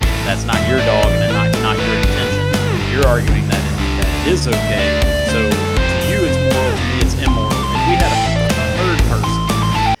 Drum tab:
CC |--------|--------|--------|--------|
HH |o-o-o-o-|o-o-o-o-|o-o-o-o-|o-o-o-o-|
SD |--o---o-|--o---o-|--o---o-|--o---o-|
BD |o---o---|o---oo--|o---o--o|----oo--|

CC |x-------|
HH |--o-o-o-|
SD |--o---o-|
BD |o---o---|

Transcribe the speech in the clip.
That's not your dog and not not your intention. You're arguing that it that it is okay. So to you it's moral, to me it's immoral. If we had a third person